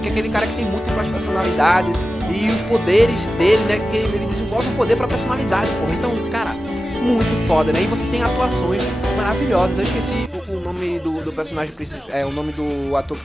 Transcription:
Already playing: D3 D4 F#4 A4 D5
0.09 D2 A3, kick, open hi-hat
0.23 snare
0.35 D2 A3 D4 F#4 A4, snare, open hi-hat
0.60 D2 D4 F#4 A4, open hi-hat
0.87 D2 D3 A3 D4 F#4 A4 D5, kick, open hi-hat
1.12 D2 D3 D4 F#4 A4, open hi-hat
1.28 F#4 A4 D5
1.38 A3 D4 F#4 A4 E5, open hi-hat
1.42 D2, snare
1.66 A2 D4 F#4 A4 B5, open hi-hat
1.94 D2 F#4 A5, kick, open hi-hat
2.21 G2 A3 F#5, kick, open hi-hat
2.45 A2 A3 D4 F#4 A4 E5, snare, open hi-hat
2.72 A2 D4 F#4 A4 D5, open hi-hat
2.98 A1 A2 E3 G3 C#4 E4 G4 A4 C#5, kick, open hi-hat
3.25 A1 E3 G3 C#4 E4 A4, open hi-hat
3.39 G4 A4 B4
3.51 A1 G3 C#4 E4 G4 A4 C#5, snare, open hi-hat
3.78 A1 G3 C#4 E4 A4, open hi-hat
4.05 A1 G4, kick, open hi-hat
4.31 A1 G3, kick, open hi-hat
4.46 snare
4.57 A1 G3 C#4 E4 A4, snare, open hi-hat
4.84 A1 G3 C#4 E4 G4 A4, open hi-hat
5.09 A2 E3 G3 C#4 E4 G4 A4 C#5, kick, open hi-hat
5.35 A1 E3 G3 C#4 E4 A4, open hi-hat
5.50 G4 A4 C#5
5.61 A1 G3 C#4 E4 G4 A4 C#5, snare, open hi-hat
5.87 E2 G3 C#4 E4 A4, kick, snare, open hi-hat
6.16 G4
6.42 G3
6.67 G3 C#4 E4 A4
6.94 G3 C#4 E4 G4 A4
7.18 A1 A2 E3 A3 C#4 E4 A4 C#5 E5, kick, crash, shaker
7.23 A4
7.47 A1 C#4 A4, kick, shaker
7.51 A3
7.72 A1 A2 E3 A3 C#4 E4 A4, snare, open hi-hat, shaker
7.99 C#2 A3 C#4 E4 A4, shaker
8.13 snare, shaker
8.24 B1 B2 F#3 B3 D4 F#4 B4 D5 F#5, kick, open hi-hat, shaker
8.50 B1 B3 D4 F#4 B4, kick, shaker
8.66 shaker
8.77 B1 B3 D4 F#4 B4, snare, open hi-hat, shaker
9.03 B1 B3 D4 G4 B4 D5 G5, kick, crash, shaker
9.30 B1 B3 D4 G4 B4, shaker
9.56 B1 D4 G4 B4, kick, shaker
9.82 B1 B3 D4 G4 B4, snare, open hi-hat, shaker
10.07 B1 D4 G4 B4, shaker
10.21 snare, shaker

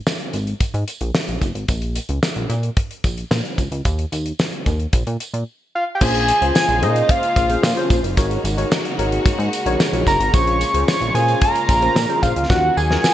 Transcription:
0.07 snare, tambourine
0.19 closed hi-hat
0.33 G#1, closed hi-hat, tambourine
0.47 closed hi-hat
0.60 G#2, kick, closed hi-hat, tambourine
0.74 G#2, closed hi-hat
0.88 closed hi-hat, tambourine
1.01 A#1, closed hi-hat
1.15 snare, tambourine
1.28 A#1, closed hi-hat
1.41 F#1, kick, closed hi-hat, tambourine
1.55 G#1, closed hi-hat
1.68 A#1, kick, closed hi-hat, tambourine
1.82 closed hi-hat
1.96 closed hi-hat, tambourine
2.09 C#2, closed hi-hat
2.23 snare, tambourine
2.36 A#1, closed hi-hat
2.50 A#2, closed hi-hat, tambourine
2.63 closed hi-hat
2.77 kick, closed hi-hat
2.91 closed hi-hat
3.04 A#1, kick, closed hi-hat, tambourine
3.18 closed hi-hat
3.31 A#2, snare, tambourine
3.45 closed hi-hat
3.58 C#2, kick, closed hi-hat, tambourine
3.72 C#2, closed hi-hat
3.85 D#2, kick, closed hi-hat, tambourine
3.99 closed hi-hat
4.12 D#2, closed hi-hat, tambourine
4.26 closed hi-hat
4.39 snare, tambourine
4.53 closed hi-hat
4.66 D#2, kick, closed hi-hat, tambourine
4.80 closed hi-hat
4.93 A#1, kick, closed hi-hat, tambourine
5.07 A#2, closed hi-hat
5.20 closed hi-hat, tambourine
5.34 A#2, closed hi-hat
5.75 F5
5.95 G5
6.01 A#1 C#3 G#3 A#3 C#4 F4 G#4 C5 G#5, kick, crash, tambourine
6.15 closed hi-hat
6.28 closed hi-hat, tambourine
6.41 C#2 C#4 F4 G#4 C5, closed hi-hat
6.55 G#5, snare, tambourine
6.69 A#1, closed hi-hat
6.82 A#2 C#4 F4 G#4 C5 D#5, closed hi-hat
6.96 closed hi-hat
7.09 F5, kick, closed hi-hat
7.23 closed hi-hat
7.36 A#1, kick, closed hi-hat, tambourine
7.50 C#4 F4 G#4 C5, closed hi-hat
7.63 A#2, snare, tambourine
7.76 C#4 F4 G#4 C5, closed hi-hat
7.90 A#1, kick, closed hi-hat, tambourine
8.03 F#1, closed hi-hat
8.17 G#1 A#3 D#4 F#4 A#4 C#5, kick, closed hi-hat, tambourine
8.31 closed hi-hat
8.44 G#1, closed hi-hat, tambourine
8.57 D#4 F#4 A#4 C#5, closed hi-hat
8.71 snare, tambourine
8.85 closed hi-hat
8.98 G#1 D#4 F#4 A#4 C#5, closed hi-hat
9.12 closed hi-hat
9.26 G#2, kick, closed hi-hat, tambourine
9.39 G#2, closed hi-hat
9.53 closed hi-hat, tambourine
9.66 A#1 D#4 F#4 A#4 C#5, closed hi-hat
9.80 snare, tambourine
9.93 A#1 D#4 F#4 A#4 C#5, closed hi-hat
10.07 F#1 A#5, kick, closed hi-hat, tambourine
10.20 G#1, closed hi-hat
10.33 A#1 C#4 F4 G#4 C5 C#6, kick, closed hi-hat, tambourine
10.47 closed hi-hat
10.61 closed hi-hat, tambourine
10.74 C#2 C#4 F4 G#4 C5, closed hi-hat
10.88 C#6, snare, tambourine
11.01 A#1, closed hi-hat
11.14 A#2 C#4 F4 G#4 C5 G#5, closed hi-hat, tambourine
11.28 closed hi-hat
11.41 A#5, kick, closed hi-hat
11.55 closed hi-hat
11.69 A#1, kick, closed hi-hat, tambourine
11.82 C#4 F4 G#4 C5, closed hi-hat
11.96 A#2, snare, tambourine
12.09 C#4 F4 G#4 C5, closed hi-hat
12.22 A#1 F5, kick, closed hi-hat, tambourine
12.36 C#2, closed hi-hat
12.49 D#2 D#3 F#3 C#4 F4 F#4 A#4 F#5, kick, snare, tambourine
12.77 D#2 G#5, tambourine
12.90 C#4 F4 F#4 A#4, snare
13.04 snare, tambourine

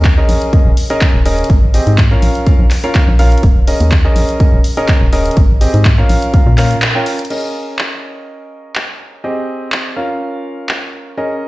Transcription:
Already playing: D#2
0.05 kick, clap, closed hi-hat, shaker
0.18 C#4 G#4 A#4 D#5
0.29 A#1, open hi-hat, shaker
0.42 closed hi-hat, shaker
0.53 C#4 G#4 A#4 D#5, kick, closed hi-hat, shaker
0.66 D#1
0.77 open hi-hat, shaker
0.90 C#4 G#4 A#4 D#5, closed hi-hat, shaker
1.01 kick, clap, closed hi-hat, shaker
1.14 D#1
1.26 C#4 G#4 A#4 D#5, open hi-hat, shaker
1.39 closed hi-hat, shaker
1.44 closed hi-hat
1.50 G#1, kick, closed hi-hat, shaker
1.74 C4 G4 G#4 D#5, open hi-hat, shaker
1.87 G#2, closed hi-hat, shaker
1.98 kick, clap, closed hi-hat, shaker
2.11 C#4 F4 A#4 F5
2.22 A#1, open hi-hat, shaker
2.35 closed hi-hat, shaker
2.47 C#4 F4 A#4 F5, kick, closed hi-hat, shaker
2.59 A#1
2.71 clap, open hi-hat, shaker
2.84 C#4 F4 A#4 F5, closed hi-hat, shaker
2.95 kick, clap, closed hi-hat, shaker
3.08 A#1
3.19 C#4 F4 A#4 F5, open hi-hat, shaker
3.32 closed hi-hat, shaker
3.38 closed hi-hat
3.43 D#1, kick, closed hi-hat, shaker
3.67 C#4 G#4 A#4 D#5, open hi-hat, shaker
3.80 D#2, closed hi-hat, shaker
3.92 kick, clap, closed hi-hat, shaker
4.05 C#4 G#4 A#4 D#5
4.16 A#1, open hi-hat, shaker
4.29 closed hi-hat, shaker
4.40 C#4 G#4 A#4 D#5, kick, closed hi-hat, shaker
4.53 D#1
4.64 open hi-hat, shaker
4.77 C#4 G#4 A#4 D#5, closed hi-hat, shaker
4.88 kick, clap, closed hi-hat, shaker
5.01 D#1
5.13 C#4 G#4 A#4 D#5, open hi-hat, shaker
5.26 closed hi-hat, shaker
5.31 closed hi-hat
5.37 G#1, kick, closed hi-hat, shaker
5.61 C4 G4 G#4 D#5, open hi-hat, shaker
5.74 G#2, closed hi-hat, shaker
5.85 kick, clap, closed hi-hat, shaker
5.98 C#4 F4 A#4 F5
6.09 A#1, open hi-hat, shaker
6.22 closed hi-hat, shaker
6.34 C#4 F4 A#4 F5, kick, closed hi-hat, shaker
6.46 A#2
6.58 C#4 F4 A#4 F5, clap, open hi-hat, shaker
6.71 closed hi-hat, shaker
6.82 clap, closed hi-hat, shaker
6.95 C#4 F4 A#4 G5
7.06 open hi-hat, shaker
7.19 closed hi-hat, shaker
7.25 closed hi-hat
7.30 C#4 G#4 A#4 D#5, crash
7.79 clap
8.76 clap
9.24 C4 G4 G#4 D#5
9.72 clap
9.96 C#4 F4 A#4 F5
10.69 clap
11.17 C#4 G#4 A#4 D#5

